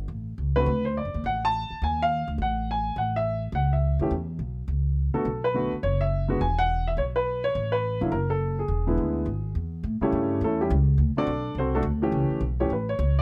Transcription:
0.08 upright bass A1
0.38 upright bass C#2
0.56 grand piano D3 A3 C4 F#4 B4
0.66 upright bass D2
0.85 grand piano C5
0.97 grand piano D5
1.05 upright bass F#2
1.14 upright bass D#2
1.24 upright bass A1, grand piano F#5
1.45 grand piano A5
1.70 muted upright bass stroke
1.82 upright bass D#2, grand piano G#5
2.02 grand piano F5
2.28 upright bass D2
2.38 upright bass A1, grand piano F#5
2.71 grand piano G#5
2.96 upright bass A1, grand piano F#5
3.16 grand piano E5
3.52 upright bass C#2, grand piano F#5
3.73 grand piano E5
3.99 upright bass E2, grand piano E3 A3 C#4 G4
4.11 upright bass E2
4.39 upright bass B1
4.68 upright bass C#2
5.14 grand piano D3 A3 B3 F#4 A4, muted upright bass stroke
5.25 upright bass B1
5.44 grand piano B4
5.54 grand piano D3 A3 B3 F#4
5.73 muted upright bass stroke
5.83 upright bass F#1, grand piano C#5
6.01 grand piano E5
6.28 grand piano D3 G#3 B3 F#4
6.41 upright bass E1, grand piano G#5
6.59 grand piano F#5
6.87 grand piano E5
6.97 upright bass B1, grand piano C#5
7.16 grand piano B4
7.44 grand piano C#5
7.55 upright bass A1
7.72 grand piano B4
8.01 upright bass F1, grand piano D3 F#3 A#3 E4
8.12 upright bass F#1, grand piano A#4
8.30 grand piano A4
8.59 grand piano G#4
8.68 upright bass E1
8.87 grand piano D3 G#3 B3 E4
8.98 upright bass D2
9.26 upright bass G#1
9.55 upright bass E2
9.83 upright bass A2
10.01 grand piano C#3 G3 A3 C#4 E4 G4 A4 C#5, muted upright bass stroke
10.12 upright bass G2
10.41 upright bass E2, grand piano A3 C#4 E4 A4
10.61 grand piano G3 C#4 E4 G4
10.70 upright bass C#2
10.98 upright bass D2
11.16 grand piano D3 A3 C4 D4 F#4 A4 D5, muted upright bass stroke
11.27 upright bass B1
11.55 upright bass C2, grand piano C5
11.59 grand piano C4 F#4 A4
11.75 grand piano A3 D4 F#4 A4
11.83 upright bass D2
12.02 grand piano E3 A3 C#4 G4
12.12 upright bass C#2
12.30 muted upright bass stroke
12.41 upright bass B1
12.60 grand piano E3 A3 C#4 G4 C#5
12.70 upright bass A1, grand piano B4
12.89 grand piano C#5
12.99 upright bass C#2
13.19 grand piano D5

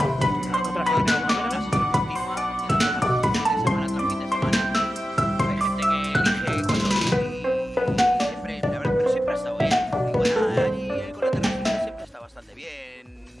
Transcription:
Already playing: grand piano C4 E4, string section E4 G4 C5 G5
0.00 808-style bass C3, synth pluck B5, closed hi-hat
0.18 808-style bass B1, grand piano F#3 B3, string section B3 D4 F#4 F#5, synth pluck B5, kick, closed hi-hat
0.25 grand piano D4
0.43 closed hi-hat, open hi-hat
0.54 synth pluck C6, closed hi-hat
0.64 closed hi-hat
0.86 synth pluck B5, closed hi-hat
0.97 808-style bass B1, kick
1.08 synth pluck F#6, snare, clap, closed hi-hat
1.29 synth pluck D6, snare, clap
1.51 808-style bass D2, closed hi-hat
1.62 808-style bass B1
1.73 808-style bass B1, synth pluck D6, kick, closed hi-hat
1.94 808-style bass B1, synth pluck B5, kick, closed hi-hat
2.15 synth pluck C6, open hi-hat
2.37 synth pluck D6, closed hi-hat
2.59 closed hi-hat
2.69 808-style bass B1, synth pluck E6, kick, closed hi-hat
2.80 synth pluck F#6, snare, clap, closed hi-hat
3.02 808-style bass B2, synth pluck D6, kick, closed hi-hat
3.23 808-style bass B1, synth pluck B5, kick, closed hi-hat
3.34 snare, clap
3.45 synth pluck A5, closed hi-hat
3.56 808-style bass B2
3.63 808-style bass C2, grand piano G3 C4, string section E4 G4 C5 G5, synth pluck C6, kick, closed hi-hat
3.70 grand piano E4
3.88 closed hi-hat, open hi-hat
3.99 808-style bass G2, synth pluck D6, closed hi-hat
4.10 closed hi-hat
4.32 synth pluck C6, closed hi-hat
4.42 808-style bass C2, kick
4.53 synth pluck G6, snare, clap, closed hi-hat
4.75 synth pluck E6, snare, clap
4.96 closed hi-hat
5.18 808-style bass C2, synth pluck E6, kick, closed hi-hat
5.39 808-style bass C2, synth pluck C6, kick, closed hi-hat
5.61 synth pluck D6, open hi-hat
5.82 synth pluck E6, closed hi-hat
6.04 closed hi-hat
6.15 808-style bass C2, synth pluck F#6, kick, closed hi-hat
6.26 synth pluck G6, snare, clap, closed hi-hat
6.37 808-style bass B1
6.47 808-style bass G2, synth pluck E6, kick, closed hi-hat
6.53 closed hi-hat
6.58 closed hi-hat
6.64 closed hi-hat
6.69 808-style bass C2, synth pluck C6, kick, snare, closed hi-hat
6.74 snare
6.80 snare
6.85 snare
6.91 synth pluck B5, snare, closed hi-hat
6.96 snare
7.01 808-style bass C3, snare
7.07 snare
7.12 808-style bass B1, synth pluck B4, kick
7.44 synth pluck C5
7.77 synth pluck B4
7.88 808-style bass B1, kick
7.98 synth pluck F#5, snare, clap
8.20 synth pluck D5, snare, clap
8.42 808-style bass D2
8.52 808-style bass B1
8.63 808-style bass B1, synth pluck D5, kick
8.85 808-style bass B1, synth pluck B4, kick
9.06 synth pluck C5
9.28 synth pluck D5
9.60 808-style bass B1, synth pluck E5, kick
9.71 synth pluck F#5, snare, clap
9.93 808-style bass B2, synth pluck D5, kick
10.14 808-style bass B1, synth pluck B4, kick
10.25 snare, clap
10.36 synth pluck A4
10.47 808-style bass B2
10.57 808-style bass C2, synth pluck C5, kick
10.90 808-style bass G2, synth pluck D5
11.22 synth pluck C5
11.33 808-style bass C2, kick
11.44 synth pluck G5, snare, clap
11.65 synth pluck E5, snare, clap

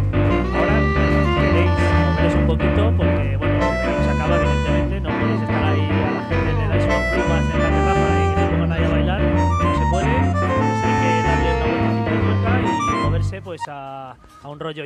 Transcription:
0.13 fingered electric bass G1, clean electric guitar G2 F3 B3 D4
0.27 fingered electric bass B1, tenor saxophone F4
0.44 tenor saxophone G4
0.54 clean electric guitar G2 F3 B3 D4
0.68 fingered electric bass D2
0.95 fingered electric bass D2, clean electric guitar G2 F3 B3 D4
1.09 fingered electric bass D2
1.25 tenor saxophone F4
1.36 fingered electric bass D2, clean electric guitar G2 F3 B3 D4
1.40 tenor saxophone G4
1.50 fingered electric bass F2, tenor saxophone F4
1.66 tenor saxophone D4
1.77 fingered electric bass F2, clean electric guitar G2 F3 B3 D4
1.92 fingered electric bass E2
2.18 fingered electric bass E2, clean electric guitar G2 F3 B3 D4
2.33 fingered electric bass D2
2.60 fingered electric bass D2, clean electric guitar G2 F3 B3 D4
2.75 fingered electric bass F2
3.01 fingered electric bass F2, clean electric guitar G2 F3 B3 D4
3.15 fingered electric bass G1
3.42 fingered electric bass G1, clean electric guitar G2 F3 B3 D4
3.58 fingered electric bass B1, harmonica A4 C5 E5
3.84 clean electric guitar G2 F3 B3 D4
3.88 harmonica B4
3.98 fingered electric bass D2
4.25 fingered electric bass D2, clean electric guitar G2 F3 B3 D4
4.30 harmonica D5
4.41 fingered electric bass D2, harmonica B4
4.67 fingered electric bass D2, clean electric guitar G2 F3 B3 D4
4.80 fingered electric bass C2
5.08 fingered electric bass A#2, clean electric guitar C3 G3 A#3 E4, tenor saxophone D4
5.22 fingered electric bass A2, tenor saxophone G4
5.37 tenor saxophone D4
5.49 fingered electric bass A2, clean electric guitar C3 G3 A#3 E4, tenor saxophone D4
5.62 fingered electric bass G2, tenor saxophone G4
5.80 tenor saxophone D4
5.89 fingered electric bass G2, clean electric guitar C3 G3 A#3 E4, tenor saxophone D4
6.03 fingered electric bass A#2, tenor saxophone G4
6.19 tenor saxophone D4
6.30 fingered electric bass F#1, clean electric guitar C3 G3 A#3 E4, tenor saxophone B3
6.45 fingered electric bass G1
6.72 fingered electric bass G1, clean electric guitar G2 F3 B3 D4
6.86 fingered electric bass B1, harmonica A4 C5 E5
7.13 clean electric guitar G2 F3 B3 D4
7.17 harmonica B4
7.27 fingered electric bass D2
7.54 fingered electric bass D2, clean electric guitar G2 F3 B3 D4
7.58 harmonica D5
7.67 fingered electric bass D2, harmonica G4
7.95 fingered electric bass D2, clean electric guitar G2 F3 B3 D4
8.08 fingered electric bass F2
8.36 fingered electric bass F2, clean electric guitar G2 F3 B3 D4
8.50 fingered electric bass E2
8.77 fingered electric bass E2, clean electric guitar G2 F3 B3 D4
8.91 fingered electric bass D2
9.18 fingered electric bass D2, clean electric guitar G2 F3 B3 D4
9.33 fingered electric bass F2
9.37 harmonica A#5
9.52 harmonica D6
9.60 fingered electric bass F2, clean electric guitar G2 F3 B3 D4
9.64 harmonica C6
9.75 fingered electric bass D2, harmonica A#5
9.92 harmonica F5
10.01 fingered electric bass D2, clean electric guitar D3 A3 C4 F#4
10.06 harmonica A#5
10.16 fingered electric bass F#2
10.21 harmonica F5
10.34 harmonica D5
10.42 clean electric guitar D3 A3 C4 F#4
10.48 harmonica C5
10.57 fingered electric bass A2
10.61 harmonica A4
10.83 fingered electric bass A2, clean electric guitar D3 A3 C4 F#4
10.97 fingered electric bass A2
11.24 fingered electric bass D2, clean electric guitar D3 A3 C4 F#4, tenor saxophone A#3
11.40 fingered electric bass C2
11.65 fingered electric bass A#2, clean electric guitar C3 G3 A#3 E4
11.80 fingered electric bass A2
12.06 fingered electric bass A2, clean electric guitar C3 G3 A#3 E4, tenor saxophone D3
12.20 fingered electric bass G2, tenor saxophone C3
12.47 fingered electric bass G2, clean electric guitar C3 G3 A#3 E4
12.62 fingered electric bass A#2, harmonica A#5
12.79 harmonica D6
12.88 fingered electric bass A#2, clean electric guitar C3 G3 A#3 E4
12.93 harmonica C6
13.04 fingered electric bass G1
13.61 harmonica A#5

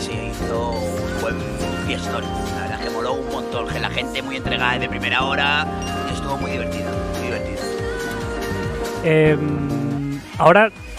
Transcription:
Already playing: grand piano G3 A#3 D4 F4 G4
0.10 fretless electric bass A#2
0.39 fretless electric bass F2, grand piano G#3 C4 D4 F4 G4, vibraphone A#4
0.72 vibraphone C5
0.85 grand piano G#3 C4 D4 F4 G4
1.15 grand piano G#3 C4 D4 F4 G4
1.30 fretless electric bass F2
1.46 fretless electric bass C2
1.59 fretless electric bass F2, grand piano G#3 C4 D4 F4 G#4, vibraphone F5
2.05 grand piano G#3 C4 D4 F4 G4
2.22 vibraphone G5
2.35 grand piano G#3 C4 D4 F4 G4
2.79 grand piano A#3 C4 D#4 F4 G4, vibraphone A#4
3.25 grand piano A#3 C4 D#4 F4 G4
3.55 grand piano A#3 C4 D#4 F4 G4
3.70 fretless electric bass D#2
3.86 fretless electric bass A#1
3.99 grand piano A#3 C4 D#4 F4 A#4
4.44 fretless electric bass C2, grand piano A#3 C4 D#4 F4 G4
4.74 grand piano A#3 C4 D#4 F4 G4
4.90 fretless electric bass G2
5.19 fretless electric bass F2, grand piano G#3 C4 D4 F4 G4, vibraphone G5
5.64 grand piano G#3 C4 D4 F4 G4
5.82 vibraphone F5
5.95 grand piano G#3 C4 D4 F4 G4
6.10 fretless electric bass F2
6.25 fretless electric bass C2
6.39 fretless electric bass F2, grand piano G#3 C4 D4 F4 G#4, vibraphone D5
6.84 grand piano G#3 C4 D4 F4 G4
7.14 grand piano G#3 C4 D4 F4 G4
7.25 vibraphone D5
7.32 vibraphone C5
7.60 grand piano G3 A#3 D4 F4 G4, vibraphone A#4
8.05 grand piano G3 A#3 D4 F4 G4
8.35 grand piano G3 A#3 D4 F4 G4
8.51 fretless electric bass G2
8.66 fretless electric bass D2
8.79 grand piano G3 A#3 D4 F4 A#4
9.25 fretless electric bass F2, grand piano G3 A#3 D4 F4 G4
9.55 grand piano G3 A#3 D4 F4 G4
9.70 fretless electric bass A#2

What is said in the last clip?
se hizo un buen fiestón. La verdad es que moló un montón. que La gente muy entregada desde primera hora y estuvo muy divertida, muy divertida. Eh, ahora